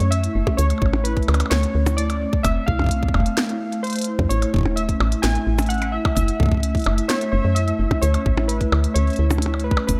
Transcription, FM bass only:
0.00 0.28 F#2 medium
0.35 0.43 F#1 medium
0.59 0.73 D2 loud
0.82 1.21 A1 medium
1.28 1.43 D2 medium
1.52 1.66 D2 medium
1.75 2.26 D2 medium
2.45 2.59 F1 loud
2.68 3.07 C2 medium
3.14 3.29 F1 medium
4.19 4.26 F2 loud
4.31 4.45 A1 loud
4.54 4.93 E1 medium
5.00 5.15 A1 medium
5.24 5.38 A1 medium
5.47 5.98 A1 medium
6.17 6.31 F#1 loud
6.40 6.79 C#2 medium
6.86 7.01 F#1 medium
7.33 7.40 F#1 loud
7.44 7.72 F#2 medium
7.79 7.87 F#1 medium
8.03 8.17 D2 loud
8.26 8.65 A1 medium
8.72 8.87 D2 loud
8.96 9.10 D2 medium
9.19 9.70 D2 medium
9.89 9.99 F1 loud

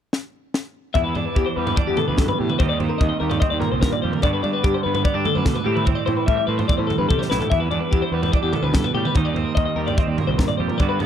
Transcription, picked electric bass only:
0.95 1.13 E2 medium
1.16 1.25 E2 medium
1.36 1.45 E2 medium
1.57 1.75 E2 medium
1.89 1.97 E2 medium
2.09 2.17 D2 medium
2.19 2.28 G2 medium
2.40 2.48 A2 medium
2.60 2.78 D#2 medium
2.79 2.89 D#2 medium
3.01 3.10 D#2 medium
3.21 3.39 D#2 medium
3.52 3.61 D#2 medium
3.73 3.81 C2 medium
3.83 3.91 G2 medium
4.04 4.12 F2 medium
4.24 4.41 G2 loud
4.44 4.53 G2 medium
4.64 4.73 G2 medium
4.86 5.03 G2 medium
5.15 5.24 G2 medium
5.36 5.45 F#2 medium
5.46 5.55 B2 medium
5.66 5.84 A2 medium
6.08 6.17 A2 medium
6.28 6.37 A2 medium
6.48 6.66 A2 medium
6.79 6.88 A2 medium
6.99 7.08 G2 medium
7.11 7.19 C3 medium
7.32 7.40 B1 medium
7.52 7.69 E2 medium
7.70 7.80 E2 medium
7.93 8.02 E2 medium
8.12 8.30 E2 medium
8.43 8.52 E2 medium
8.63 8.72 D2 medium
8.75 8.83 G2 medium
8.94 9.03 A2 medium
9.16 9.33 D#2 medium
9.35 9.44 D#2 medium
9.57 9.66 D#2 medium
9.76 9.94 D#2 medium
10.07 10.16 D#2 medium
10.28 10.37 C2 medium
10.39 10.48 G2 medium
10.60 10.68 F2 medium
10.80 10.98 G2 medium
11.01 11.05 G2 medium

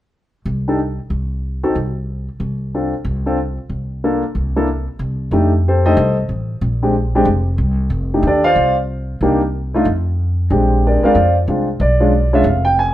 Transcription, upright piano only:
0.68 0.78 D4 medium
0.68 0.79 D#4 medium
0.68 0.78 G4 medium
0.68 0.79 A4 medium
1.64 1.75 C4 medium
1.64 1.75 D#4 medium
1.64 1.75 F#4 medium
1.64 1.75 A4 medium
2.74 2.93 C4 soft
2.74 2.92 D4 soft
2.74 2.93 F4 soft
2.74 2.93 A4 medium
3.26 3.37 C4 medium
3.26 3.37 D4 medium
3.26 3.37 F4 medium
3.26 3.37 A4 medium
4.04 4.22 A#3 medium
4.04 4.22 D4 soft
4.04 4.22 F4 soft
4.04 4.22 A4 medium
4.56 4.67 A#3 medium
4.56 4.67 D4 medium
4.56 4.67 E4 medium
4.56 4.67 A4 medium
5.32 5.51 A3 medium
5.32 5.51 D4 medium
5.32 5.51 D#4 medium
5.32 5.51 G4 medium
5.68 5.87 C4 soft
5.68 5.84 G4 soft
5.68 5.85 A4 medium
5.68 5.85 C5 medium
5.86 5.96 A3 medium
5.86 5.96 D4 medium
5.86 5.96 D#4 soft
5.86 5.96 G4 medium
5.86 6.16 A4 medium
5.86 6.16 C5 medium
5.86 6.16 D#5 medium
6.83 6.93 G#3 medium
6.83 6.93 C4 medium
6.83 6.93 D4 soft
6.83 6.93 G4 medium
7.15 7.26 G#3 medium
7.15 7.26 C4 medium
7.15 7.26 D4 medium
7.15 7.26 G4 medium
8.14 8.23 A3 soft
8.14 8.24 D4 medium
8.14 8.24 D#4 medium
8.14 8.24 G4 medium
8.27 8.45 D4 medium
8.27 8.46 G4 medium
8.27 8.45 A4 medium
8.27 8.43 D5 medium
8.44 8.75 F4 medium
8.44 8.75 C5 medium
8.44 8.75 D5 medium
8.44 8.74 F5 loud
9.22 9.40 A#3 medium
9.22 9.40 D4 medium
9.22 9.40 D#4 medium
9.22 9.41 G4 medium
9.74 9.85 A3 medium
9.74 9.85 D4 medium
9.74 9.85 D#4 medium
9.74 9.85 F4 medium
10.50 10.99 G#3 medium
10.50 11.00 C4 soft
10.50 10.85 D4 soft
10.50 11.00 G4 medium
10.87 11.03 D4 soft
10.87 11.05 G#4 soft
10.87 11.02 A#4 soft
10.87 11.04 D5 medium
11.03 11.14 G#3 medium
11.03 11.14 C4 medium
11.03 11.15 D4 medium
11.03 11.34 F4 medium
11.03 11.14 A#4 medium
11.03 11.35 C5 medium
11.03 11.35 D5 medium
11.03 11.35 F5 medium
11.48 11.67 G#3 soft
11.48 11.67 C4 soft
11.48 11.67 D4 soft
11.48 11.67 F4 medium
11.81 12.30 D5 medium
12.00 12.11 G#3 medium
12.00 12.11 C#4 medium
12.00 12.12 D4 medium
12.00 12.12 F4 medium
12.33 12.44 G#3 medium
12.33 12.44 C#4 medium
12.33 12.44 D4 medium
12.33 12.44 F4 medium
12.33 12.46 E5 medium
12.47 12.66 F5 medium
12.65 12.77 G5 medium
12.79 12.93 G#5 medium

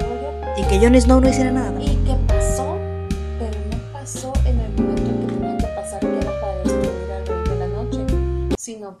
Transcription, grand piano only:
0.00 0.41 G#4 medium
0.00 0.39 F5 loud
0.43 0.63 C5 medium
0.43 0.61 G#5 medium
0.62 1.23 A#4 medium
0.62 1.21 G5 medium
1.24 2.21 G#3 medium
1.24 2.21 C4 medium
1.24 2.21 D4 medium
1.24 1.83 F5 medium
1.24 2.22 G5 medium
1.28 1.85 G#4 medium
2.30 4.33 G4 medium
2.30 4.32 D#5 loud
4.78 5.56 A#2 medium
4.78 5.56 G#3 medium
4.78 5.56 C4 medium
4.78 5.56 D4 medium
4.78 5.57 G4 medium
5.42 5.61 F5 medium
5.64 6.03 D#5 medium
6.02 6.20 G#3 medium
6.02 6.20 C4 medium
6.02 6.21 D4 medium
6.02 6.21 G4 medium
6.02 6.23 C#5 medium
6.27 6.66 D5 medium
6.65 6.82 G#3 medium
6.65 6.83 C4 medium
6.65 6.83 D4 medium
6.65 6.83 G4 medium
6.65 6.86 C5 loud
6.87 7.27 A#4 medium
7.29 7.47 A4 medium
7.50 7.90 G#4 medium
7.92 8.10 C4 medium
8.12 8.52 F4 medium
8.50 8.55 G#3 medium
8.50 8.55 C4 medium
8.50 8.55 D4 medium
8.50 8.55 G4 medium

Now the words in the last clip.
rollo. Y que Jon Snow no hiciera nada Y que pasó, pero no pasó en el momento en que tenía que pasar, que era para destruir al rey de la noche, sino